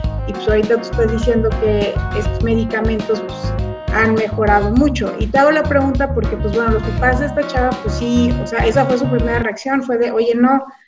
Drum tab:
HH |x-x-x-xxx-x-x-ox|x-x-x-xxx-x-x-ox|x-x-x-xxx-x-x-ox|x-x-x-xxx-x-x-ox|
SD |---oo-----o-oo--|---oo-----ooo---|---oo-----o-oo--|---oo-----ooo---|
BD |o--o----o-o--o-o|o--o----o-o---o-|o--o----o-o--o-o|o--o----o-o---o-|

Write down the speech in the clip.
Y pues ahorita tú estás diciendo que estos medicamentos pues, han mejorado mucho. Y te hago la pregunta porque, pues bueno, los papás de esta chava, pues sí, o sea, esa fue su primera reacción, fue de, oye, no,